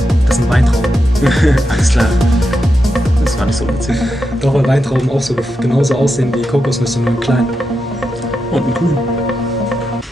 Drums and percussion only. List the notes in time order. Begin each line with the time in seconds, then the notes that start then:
0.10 kick, closed hi-hat, ride, shaker
0.21 closed hi-hat
0.31 cross-stick, open hi-hat, shaker
0.42 closed hi-hat, shaker
0.52 kick, closed hi-hat, ride, shaker
0.63 closed hi-hat
0.73 open hi-hat, shaker
0.84 cross-stick, closed hi-hat, shaker
0.94 kick, closed hi-hat, ride, shaker
1.05 closed hi-hat
1.15 open hi-hat, shaker
1.26 cross-stick, closed hi-hat, shaker
1.36 kick, closed hi-hat, ride, shaker
1.48 closed hi-hat
1.57 cross-stick, open hi-hat, shaker
1.69 closed hi-hat, shaker
1.79 kick, closed hi-hat, ride, shaker
1.90 closed hi-hat
2.00 kick, cross-stick, open hi-hat, shaker
2.11 closed hi-hat, shaker
2.21 kick, closed hi-hat, ride, shaker
2.32 closed hi-hat, shaker
2.42 open hi-hat, shaker
2.53 cross-stick, closed hi-hat, shaker
2.63 kick, closed hi-hat, ride, shaker
2.74 closed hi-hat, shaker
2.84 open hi-hat, shaker
2.95 cross-stick, open hi-hat, shaker
3.05 kick, closed hi-hat, ride, shaker
3.17 closed hi-hat, shaker
3.26 cross-stick, open hi-hat, shaker
3.38 closed hi-hat, shaker
3.48 closed hi-hat
3.59 closed hi-hat
3.69 cross-stick, closed hi-hat
3.80 closed hi-hat
3.90 closed hi-hat
4.01 closed hi-hat
4.11 closed hi-hat
4.22 cross-stick, closed hi-hat
4.32 closed hi-hat
4.43 closed hi-hat
4.53 closed hi-hat
4.64 cross-stick, closed hi-hat
4.74 closed hi-hat
4.86 closed hi-hat
4.96 cross-stick, closed hi-hat
5.07 closed hi-hat
5.17 closed hi-hat
5.28 closed hi-hat
5.38 cross-stick, closed hi-hat
5.49 closed hi-hat
5.59 closed hi-hat
5.70 closed hi-hat
5.80 closed hi-hat
5.91 cross-stick, closed hi-hat
6.01 closed hi-hat
6.12 closed hi-hat
6.22 closed hi-hat
6.33 cross-stick, closed hi-hat
6.43 closed hi-hat
6.55 closed hi-hat
6.65 cross-stick, closed hi-hat
6.76 closed hi-hat
6.86 closed hi-hat
6.97 closed hi-hat
7.07 cross-stick, closed hi-hat
7.18 closed hi-hat
7.28 closed hi-hat
7.39 closed hi-hat
7.49 closed hi-hat
7.60 cross-stick, closed hi-hat
7.70 closed hi-hat
7.81 closed hi-hat
7.91 closed hi-hat
8.02 cross-stick, closed hi-hat
8.12 closed hi-hat
8.24 closed hi-hat
8.34 cross-stick, closed hi-hat
8.45 closed hi-hat
8.55 closed hi-hat
8.66 closed hi-hat
8.76 cross-stick, closed hi-hat
8.87 closed hi-hat
8.97 closed hi-hat
9.08 closed hi-hat
9.18 closed hi-hat
9.29 cross-stick, closed hi-hat
9.39 closed hi-hat
9.50 closed hi-hat
9.60 closed hi-hat
9.72 cross-stick, closed hi-hat
9.81 closed hi-hat
9.93 closed hi-hat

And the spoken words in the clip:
das sind Weintrauben. Alles klar. Das war nicht so witzig. Doch, weil Weintrauben auch so genauso aussehen wie Kokosnüsse, nur in klein. Und ein Grün.